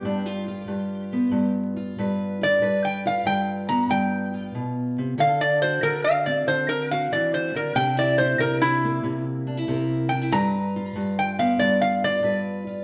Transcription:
0.00 0.29 G3 medium
0.00 0.29 B3 medium
0.00 1.51 G4 medium
0.00 0.29 B4 medium
0.05 0.67 G2 medium
0.05 0.26 D4 medium
0.26 0.47 F4 medium
0.48 1.75 F4 medium
0.68 1.31 G2 medium
1.13 2.59 B3 medium
1.31 1.96 G2 medium
1.76 2.40 F4 medium
1.98 2.60 G2 medium
1.98 2.60 B4 medium
2.41 2.59 F4 medium
2.41 2.83 D5 loud
2.62 3.24 G2 medium
2.62 5.16 B4 medium
2.85 3.05 G5 medium
3.05 4.33 F4 medium
3.05 3.26 F5 medium
3.25 3.88 G2 medium
3.25 3.68 G5 loud
3.69 5.16 B3 medium
3.69 3.89 A#5 medium
3.89 4.54 G2 medium
3.89 4.52 G5 loud
4.34 5.16 F4 medium
4.55 4.98 B2 medium
4.98 5.17 C3 medium
5.18 5.81 D3 medium
5.18 7.73 A4 medium
5.18 5.40 F5 loud
5.41 5.61 D5 loud
5.62 6.90 F#4 medium
5.62 5.82 C5 medium
5.83 6.46 D3 medium
5.83 6.03 A#4 medium
6.04 6.25 F5 loud
6.26 7.73 C4 medium
6.26 6.46 D5 medium
6.47 7.11 D3 medium
6.47 6.68 C5 loud
6.69 6.89 A#4 loud
6.91 7.73 F#4 medium
6.91 7.11 F5 loud
7.12 7.54 E3 medium
7.12 7.32 D5 medium
7.34 7.54 C5 medium
7.55 7.75 D3 medium
7.55 7.76 A#4 medium
7.75 8.37 C3 medium
7.75 7.97 D4 medium
7.75 7.96 G5 loud
7.97 8.18 E4 medium
7.97 8.18 D5 loud
8.18 9.47 E4 medium
8.18 8.39 C5 loud
8.38 9.02 C3 medium
8.38 8.60 A#4 loud
8.62 9.23 E4 loud
8.84 10.33 A#3 medium
9.03 9.67 C3 medium
9.47 9.57 D4 medium
9.57 10.11 E4 medium
9.68 10.32 C3 medium
9.68 10.30 A#4 medium
10.09 10.22 D4 medium
10.09 10.30 G5 loud
10.22 10.32 E4 medium
10.32 10.94 G2 medium
10.32 12.23 B4 medium
10.32 11.15 A#5 loud
10.76 12.03 F4 medium
10.96 11.58 G2 medium
11.19 11.39 G5 loud
11.39 12.84 B3 medium
11.39 11.60 F5 loud
11.59 12.22 G2 medium
11.59 11.81 D5 medium
11.81 12.02 F5 loud
12.04 12.66 F4 medium
12.04 12.39 D5 loud
12.23 12.84 G2 medium
12.23 12.84 B4 medium
12.67 12.84 F4 medium

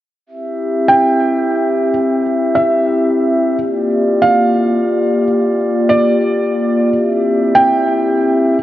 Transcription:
0.26 3.56 C4 medium
0.26 3.56 E4 medium
0.26 3.56 G4 medium
0.26 3.56 E5 medium
0.88 1.89 G5 medium
2.55 3.56 E5 medium
3.60 6.90 A#3 medium
3.60 6.90 F4 medium
3.60 6.90 G4 medium
3.60 6.90 D5 medium
4.22 5.22 F5 medium
5.89 6.89 D5 medium
6.93 8.62 C4 medium
6.93 8.62 E4 medium
6.93 8.62 G4 medium
6.93 8.62 E5 medium
7.55 8.56 G5 medium

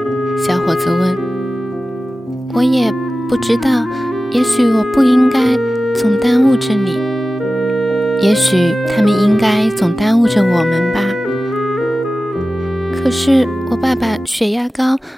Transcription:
0.05 0.60 C3 soft
0.05 1.18 G#4 medium
0.61 1.13 C4 soft
0.61 1.14 F4 soft
1.16 1.68 G3 soft
1.16 1.69 C4 soft
1.16 1.69 F4 soft
1.16 2.26 G4 soft
1.72 2.23 C4 soft
1.72 2.23 F4 soft
2.27 2.81 C3 soft
2.53 2.82 E4 soft
2.80 3.33 C4 soft
2.80 3.33 E4 soft
2.80 3.11 F4 soft
3.10 3.35 E4 soft
3.33 3.62 F4 medium
3.37 3.88 A#2 soft
3.60 3.88 D#4 soft
3.86 4.14 F4 medium
3.90 4.37 C#4 soft
3.90 4.37 F4 soft
4.12 4.39 G4 soft
4.37 5.41 G#4 medium
4.42 4.89 A#3 soft
4.42 4.88 C#4 soft
4.42 4.89 F4 soft
4.93 5.39 C#4 soft
4.93 5.39 F4 soft
5.40 6.45 A#4 medium
5.45 5.92 A#2 soft
5.95 6.41 C#4 soft
5.95 6.41 G4 soft
6.43 6.94 C3 soft
6.43 7.40 G4 medium
6.95 7.39 C4 soft
6.95 7.39 D#4 soft
7.40 7.85 G3 soft
7.40 7.85 C4 soft
7.40 7.86 D#4 soft
7.40 8.34 A#4 medium
7.90 8.32 C4 soft
7.90 8.32 D#4 soft
8.33 8.81 C3 soft
8.33 9.06 C5 medium
8.84 9.26 C4 soft
8.84 9.27 D#4 soft
9.05 9.29 G#4 medium
9.27 9.98 G4 medium
9.31 9.77 A#2 soft
9.79 10.23 C#4 soft
9.79 10.23 G4 soft
10.24 10.74 B2 soft
10.24 11.27 B4 medium
10.75 11.23 D4 soft
10.75 11.23 F4 soft
11.26 11.78 C3 soft
11.26 11.54 G4 medium
11.52 11.79 G#4 medium
11.78 12.31 C4 soft
11.78 12.31 E4 soft
11.78 12.04 A#4 medium
12.05 12.34 G#4 soft
12.33 12.89 F2 soft
12.33 13.45 G4 medium
12.90 13.41 C4 soft
12.90 13.41 F4 soft
13.44 13.98 G#3 soft
13.44 13.98 C4 soft
13.44 14.26 F4 soft
13.44 13.98 F4 soft
14.02 14.26 C4 soft
14.02 14.26 F4 soft

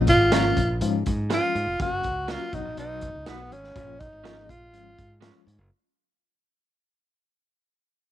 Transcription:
0.00 0.20 A#1 medium
0.07 0.78 F4 medium
0.07 kick medium
0.07 closed hi-hat medium
0.20 0.51 G#1 medium
0.32 0.59 F3 medium
0.32 0.59 A#3 medium
0.32 0.44 C#4 medium
0.32 0.59 C#4 medium
0.32 0.44 F4 medium
0.32 0.59 F4 medium
0.32 0.44 A#4 medium
0.32 snare loud
0.32 closed hi-hat medium
0.57 0.83 A#1 medium
0.57 kick medium
0.57 closed hi-hat medium
0.81 1.02 G#2 loud
0.81 1.08 F3 medium
0.81 1.08 G#3 medium
0.81 1.08 C#4 medium
0.81 1.08 F4 loud
0.81 closed hi-hat medium
1.06 1.38 G#2 medium
1.06 kick medium
1.06 closed hi-hat medium
1.30 1.57 F3 medium
1.30 1.42 G#3 medium
1.30 1.57 G#3 medium
1.30 1.42 C#4 medium
1.30 1.57 C#4 medium
1.30 1.43 F4 loud
1.30 1.57 F4 medium
1.30 1.78 F4 loud
1.30 snare loud
1.30 closed hi-hat medium
1.55 1.66 G#2 loud
1.55 closed hi-hat medium
1.67 1.78 F1 medium
1.80 2.01 F#1 loud
1.80 2.05 F#3 medium
1.80 2.05 A#3 medium
1.80 2.06 C#4 medium
1.80 2.05 F#4 medium
1.80 2.32 F#4 loud
1.80 kick loud
1.80 closed hi-hat medium
2.03 2.36 C#2 medium
2.03 kick medium
2.03 closed hi-hat medium
2.28 2.52 F#3 medium
2.28 2.54 A#3 medium
2.28 2.40 C#4 medium
2.28 2.54 C#4 medium
2.28 2.56 F4 loud
2.28 2.40 F#4 loud
2.28 2.53 F#4 medium
2.28 2.41 A#4 medium
2.28 snare loud
2.28 closed hi-hat medium
2.53 2.64 B1 medium
2.53 3.12 F#3 medium
2.53 3.12 B3 medium
2.53 2.59 D4 medium
2.53 2.78 D#4 loud
2.53 3.12 F#4 medium
2.53 kick loud
2.53 closed hi-hat medium
2.60 3.15 D#4 medium
2.65 2.76 A#1 medium
2.77 3.09 B1 loud
2.77 3.30 D#4 loud
2.77 closed hi-hat medium
3.01 kick medium
3.01 closed hi-hat medium
3.15 3.25 C#2 medium
3.26 3.52 B1 medium
3.26 3.52 F#3 medium
3.26 3.52 B3 medium
3.26 3.54 B3 medium
3.26 3.38 D#4 medium
3.26 3.52 D#4 medium
3.26 3.38 F#4 medium
3.26 3.52 F#4 medium
3.26 3.39 B4 medium
3.26 snare loud
3.26 closed hi-hat medium
3.52 3.72 G#1 loud
3.52 4.01 C#4 medium
3.52 closed hi-hat medium
3.64 snare soft
3.76 4.07 A#1 loud
3.76 4.01 F3 medium
3.76 4.01 A#3 medium
3.76 4.01 C#4 medium
3.76 4.01 F4 medium
3.76 kick loud
3.76 closed hi-hat medium
4.00 4.51 D#4 loud
4.00 kick medium
4.00 closed hi-hat medium
4.13 4.49 G#1 medium
4.24 4.50 F3 medium
4.24 4.50 A#3 medium
4.24 4.35 C#4 medium
4.24 4.50 C#4 medium
4.24 4.36 F4 medium
4.24 4.50 G#4 medium
4.24 4.36 A#4 medium
4.24 snare loud
4.24 closed hi-hat medium
4.49 4.73 A#1 medium
4.49 5.22 F4 medium
4.49 kick medium
4.49 closed hi-hat medium
4.73 4.94 G#1 loud
4.73 4.98 F3 medium
4.73 4.98 G#3 medium
4.73 4.99 C#4 medium
4.73 4.98 F4 medium
4.73 closed hi-hat medium
4.98 5.29 G#2 medium
4.98 kick medium
4.98 closed hi-hat medium
5.21 5.47 F3 medium
5.21 5.33 G#3 medium
5.21 5.48 G#3 medium
5.21 5.33 C#4 loud
5.21 5.47 C#4 medium
5.21 5.34 F4 medium
5.21 5.48 F4 medium
5.21 snare loud
5.21 closed hi-hat loud
5.47 5.57 G#2 medium
5.47 closed hi-hat medium
5.58 5.69 F#1 medium

